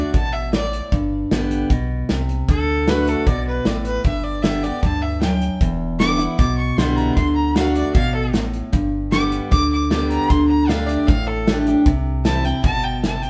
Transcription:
Already playing: steel-string acoustic guitar D3 A3 D4 F#4, fiddle D5
0.14 sub bass A1, steel-string acoustic guitar B2, fiddle A5, kick, closed hi-hat
0.33 fiddle E5
0.53 steel-string acoustic guitar A2, fiddle D5, snare, closed hi-hat
0.73 closed hi-hat
0.92 sub bass G1, steel-string acoustic guitar G2, kick, closed hi-hat
1.31 sub bass A1, steel-string acoustic guitar D3 G3 B3 G4, snare, closed hi-hat
1.51 closed hi-hat
1.70 sub bass B1, steel-string acoustic guitar B2, kick, closed hi-hat
2.09 sub bass C2, steel-string acoustic guitar C3, snare, closed hi-hat
2.29 closed hi-hat
2.48 sub bass D2, steel-string acoustic guitar D3, fiddle A4, kick, closed hi-hat
2.88 steel-string acoustic guitar D3 A3 D4 F#4, fiddle B4, snare, closed hi-hat
3.07 fiddle A4, closed hi-hat
3.27 sub bass B1, steel-string acoustic guitar B2, fiddle D5, kick, closed hi-hat
3.47 fiddle B4
3.65 sub bass A1, steel-string acoustic guitar A2, fiddle D5, snare, closed hi-hat
3.85 fiddle B4, closed hi-hat
4.04 sub bass G1, steel-string acoustic guitar G2, fiddle E5, kick, closed hi-hat
4.23 fiddle D5
4.42 steel-string acoustic guitar D3 G3 B3 G4, fiddle E5, snare, closed hi-hat
4.63 steel-string acoustic guitar B3 G4, fiddle D5, closed hi-hat
4.83 sub bass D2, steel-string acoustic guitar G2, fiddle A5, kick, closed hi-hat
5.02 fiddle E5
5.22 steel-string acoustic guitar F#2, fiddle G5, snare, closed hi-hat
5.42 closed hi-hat
5.61 sub bass E1, steel-string acoustic guitar E2, kick, closed hi-hat
5.99 steel-string acoustic guitar D3 G3 B3 E4, fiddle D6, snare, closed hi-hat
6.19 steel-string acoustic guitar B3 E4, closed hi-hat
6.38 sub bass B1, steel-string acoustic guitar B2, fiddle D6, kick, closed hi-hat
6.57 fiddle C#6
6.77 sub bass C2, steel-string acoustic guitar D3 G3 B3 E4, fiddle C6, snare, closed hi-hat
6.96 fiddle A#5, closed hi-hat
7.14 sub bass D2, steel-string acoustic guitar D3, fiddle C6, kick, closed hi-hat
7.35 fiddle A#5
7.56 steel-string acoustic guitar D3 A3 D4 F#4, fiddle F5, snare, closed hi-hat
7.75 fiddle D5, closed hi-hat
7.95 sub bass A1, steel-string acoustic guitar B2, fiddle F5, kick, closed hi-hat
8.15 fiddle A4
8.33 steel-string acoustic guitar A2, snare, closed hi-hat
8.53 closed hi-hat
8.73 sub bass G1, steel-string acoustic guitar G2, kick, closed hi-hat
9.11 steel-string acoustic guitar D3 G3 B3 G4, fiddle D6, snare, closed hi-hat
9.32 closed hi-hat
9.51 sub bass D2, steel-string acoustic guitar D3, fiddle D6, kick, closed hi-hat
9.72 fiddle D6
9.90 steel-string acoustic guitar D3 G3 B3 G4, fiddle D6, snare, closed hi-hat
10.10 fiddle A#5, closed hi-hat
10.29 sub bass D2, steel-string acoustic guitar D3, fiddle C6, kick, closed hi-hat
10.48 fiddle A#5
10.68 steel-string acoustic guitar D3 A3 D4 G4, fiddle F5, snare, closed hi-hat
10.86 fiddle D5, closed hi-hat
11.07 sub bass A1, steel-string acoustic guitar A2, fiddle F5, kick, closed hi-hat
11.27 fiddle A4
11.47 steel-string acoustic guitar D3 A3 D4 G4, snare, closed hi-hat
11.67 steel-string acoustic guitar D4 G4, closed hi-hat
11.86 sub bass C2, steel-string acoustic guitar C3, kick, closed hi-hat
12.24 steel-string acoustic guitar E3 G3 C4 E4, fiddle A5, snare, closed hi-hat
12.44 steel-string acoustic guitar C4 E4, fiddle G5, closed hi-hat
12.64 sub bass G1, steel-string acoustic guitar B2, fiddle A5, kick, closed hi-hat
12.84 fiddle G5
13.04 steel-string acoustic guitar C3, fiddle A5, snare, closed hi-hat
13.22 fiddle G5, closed hi-hat

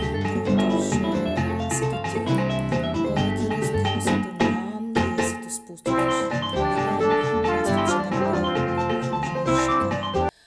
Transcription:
Already playing: upright bass D2, steel-string acoustic guitar G2 A3
0.02 steel-string acoustic guitar D4, clean electric guitar G4, shekere
0.14 upright bass G2, clean electric guitar A4
0.21 steel-string acoustic guitar D3, muted clean electric guitar stroke, low conga, low agogo
0.25 shekere
0.35 high conga
0.45 upright bass G1, steel-string acoustic guitar G2 G3, clean electric guitar C5, shekere
0.58 clean electric guitar E5, low agogo
0.69 clean electric guitar E4, shekere
0.82 clean electric guitar G4
0.91 upright bass E2, steel-string acoustic guitar D4, high conga, low agogo, shekere
1.04 clean electric guitar E4
1.12 upright bass A2, steel-string acoustic guitar E3, clean electric guitar C5, low conga, shekere
1.26 upright bass E2, clean electric guitar E5
1.35 upright bass F1, steel-string acoustic guitar F2, clean electric guitar F4, muted steel-string acoustic guitar stroke, low agogo, shekere
1.46 steel-string acoustic guitar A3, clean electric guitar A4
1.59 clean electric guitar F5, shekere
1.69 upright bass C2, clean electric guitar F4, low agogo
1.82 steel-string acoustic guitar C4, clean electric guitar A4, shekere
1.92 upright bass G2, clean electric guitar F5
2.04 steel-string acoustic guitar F3, low conga, low agogo, shekere
2.15 clean electric guitar A4, high conga
2.26 upright bass C2, steel-string acoustic guitar C3 E3 G3 D4, clean electric guitar E4, shekere
2.31 steel-string acoustic guitar E4
2.38 clean electric guitar C5, low agogo
2.50 clean electric guitar E5, shekere
2.61 muted clean electric guitar stroke
2.71 upright bass E2, steel-string acoustic guitar B2, clean electric guitar C5, high conga, low agogo, shekere
2.84 clean electric guitar E5
2.94 upright bass A2, clean electric guitar E4, muted steel-string acoustic guitar stroke, low conga, shekere
3.05 upright bass D2, clean electric guitar C5
3.16 upright bass G1, steel-string acoustic guitar G2 A3, clean electric guitar G5, low agogo, shekere
3.28 clean electric guitar G4
3.39 high conga, shekere
3.51 upright bass D2, muted clean electric guitar stroke, low agogo
3.62 steel-string acoustic guitar D4, clean electric guitar G4, shekere
3.74 upright bass G2, clean electric guitar A4
3.84 clean electric guitar G5, muted steel-string acoustic guitar stroke, low conga, low agogo, shekere
3.95 high conga
4.05 upright bass G1, steel-string acoustic guitar D3 E3 G3, clean electric guitar E4 G4 C5, high conga, low agogo, shekere
4.40 upright bass G1, steel-string acoustic guitar D3 E3 G3, clean electric guitar E4 G4 C5, high conga, low agogo, shekere
4.95 upright bass F2, steel-string acoustic guitar C3 F3 A3, clean electric guitar F4 A4 C5, high conga, low agogo, shekere
5.18 upright bass F2, steel-string acoustic guitar C3 F3 A3, clean electric guitar F4 A4 C5, high conga, low agogo, shekere
5.86 upright bass C2, steel-string acoustic guitar C3, muted trumpet C4, alto saxophone E4, clean electric guitar C5, shekere
5.97 clean electric guitar D5, low agogo, shekere
6.08 steel-string acoustic guitar D4, clean electric guitar C6, shekere
6.20 upright bass G2, clean electric guitar C5, shekere
6.30 steel-string acoustic guitar E3, clean electric guitar D5, high conga, low agogo, shekere
6.42 clean electric guitar C6, shekere
6.53 upright bass D2, steel-string acoustic guitar E4, alto saxophone G4, clean electric guitar C5, low conga, shekere
6.58 muted trumpet D4
6.65 clean electric guitar D5, shekere
6.74 upright bass G1, steel-string acoustic guitar G2 D3 A3 D4, clean electric guitar A5, low agogo
6.78 shekere
6.87 upright bass G1, clean electric guitar A4, shekere
6.99 steel-string acoustic guitar D4, muted trumpet D4, alto saxophone A4, low conga, shekere
7.10 clean electric guitar A5, high conga, low agogo, shekere
7.21 steel-string acoustic guitar D3, clean electric guitar A4, shekere
7.33 upright bass E1, high conga, shekere
7.43 muted trumpet F4, steel-string acoustic guitar G4, alto saxophone A4, clean electric guitar A5, low conga, low agogo, shekere
7.57 shekere
7.66 upright bass G1, steel-string acoustic guitar G2 E3 G3 D4, muted trumpet E4, alto saxophone G4, clean electric guitar D5, shekere
7.77 clean electric guitar C6, low agogo
7.88 muted trumpet D4, steel-string acoustic guitar D4, alto saxophone F4, clean electric guitar C5, shekere
7.99 upright bass G2, clean electric guitar D5, shekere
8.11 steel-string acoustic guitar A2, muted trumpet C4, alto saxophone E4, high conga, low agogo, shekere
8.21 alto saxophone G4, clean electric guitar C5, shekere
8.25 muted trumpet E4
8.32 upright bass E2, steel-string acoustic guitar G2, muted trumpet C4, alto saxophone F4, clean electric guitar D5, low conga, shekere
8.44 clean electric guitar C6, shekere
8.55 upright bass F1, steel-string acoustic guitar F2, clean electric guitar A4, low agogo, shekere
8.67 upright bass F1, clean electric guitar C5, shekere
8.78 steel-string acoustic guitar C4, clean electric guitar A5, low conga, shekere
8.90 clean electric guitar A4, high conga, low agogo, shekere
9.01 steel-string acoustic guitar F3, clean electric guitar C5, shekere
9.12 upright bass D2, clean electric guitar A5, high conga, shekere
9.23 steel-string acoustic guitar F4, low conga, low agogo, shekere
9.35 clean electric guitar C5, shekere
9.45 upright bass C2, steel-string acoustic guitar C3, muted trumpet C4, alto saxophone E4, clean electric guitar C5, shekere
9.57 clean electric guitar D5, low agogo, shekere
9.68 steel-string acoustic guitar D4, clean electric guitar D6, shekere
9.80 upright bass G2, clean electric guitar C5, shekere
9.91 steel-string acoustic guitar B2, clean electric guitar D5, high conga, low agogo, shekere
10.03 clean electric guitar C6, shekere
10.13 upright bass E2, steel-string acoustic guitar A2, muted trumpet D4, alto saxophone G4, clean electric guitar C5, low conga, shekere
10.25 clean electric guitar D5, shekere

